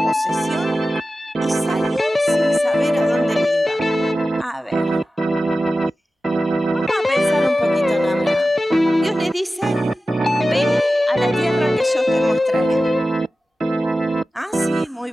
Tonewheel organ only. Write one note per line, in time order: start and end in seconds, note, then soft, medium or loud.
0.00 0.13 E3 medium
0.00 0.12 A3 medium
0.00 0.13 C4 medium
0.00 0.13 E4 medium
0.29 1.00 E3 medium
0.29 1.00 A3 medium
0.29 1.00 C4 medium
0.29 1.00 G4 medium
1.35 1.96 E3 medium
1.35 1.96 A3 medium
1.35 1.96 C4 medium
1.35 1.96 G4 loud
2.27 2.57 E3 medium
2.27 2.58 A3 medium
2.27 2.58 C4 medium
2.27 2.57 E4 medium
2.74 3.45 E3 medium
2.74 3.44 A3 medium
2.74 3.45 C4 medium
2.74 3.45 E4 medium
3.79 4.41 E3 medium
3.79 4.41 A3 medium
3.79 4.41 C4 medium
3.79 4.41 E4 medium
4.72 5.02 E3 medium
4.72 5.02 G3 medium
4.72 5.02 B3 medium
4.72 5.02 E4 medium
5.18 5.89 E3 medium
5.18 5.89 G3 medium
5.18 5.89 B3 medium
5.18 5.89 E4 medium
6.24 6.86 E3 medium
6.24 6.86 G3 medium
6.24 6.86 B3 medium
6.24 6.86 E4 medium
7.16 7.47 E3 medium
7.16 7.47 G3 medium
7.16 7.47 B3 medium
7.16 7.47 G4 medium
7.62 8.34 E3 medium
7.62 8.34 G3 medium
7.62 8.34 B3 medium
7.62 8.34 E4 medium
8.70 9.32 E3 medium
8.70 9.32 G3 medium
8.70 9.32 B3 medium
8.70 9.32 E4 medium
9.62 9.93 B2 medium
9.62 9.93 F#3 medium
9.62 9.93 A3 medium
9.62 9.93 D4 medium
9.62 9.93 D#4 medium
10.08 10.80 B2 medium
10.08 10.80 F#3 medium
10.08 10.80 A3 medium
10.08 10.80 D4 medium
10.08 10.80 D#4 medium
11.15 11.77 B2 medium
11.15 11.77 F#3 medium
11.15 11.77 A3 medium
11.15 11.77 D4 medium
11.15 11.77 F#4 medium
12.07 12.38 E3 medium
12.07 12.38 A3 medium
12.07 12.38 C4 medium
12.07 12.38 E4 medium
12.53 13.25 E3 medium
12.53 13.25 A3 medium
12.53 13.25 C4 medium
12.53 13.25 E4 medium
13.60 14.22 E3 medium
13.60 14.22 A3 medium
13.60 14.23 C4 medium
13.60 14.22 E4 medium
14.53 14.84 E3 medium
14.53 14.84 G3 medium
14.53 14.84 B3 medium
14.53 14.84 E4 loud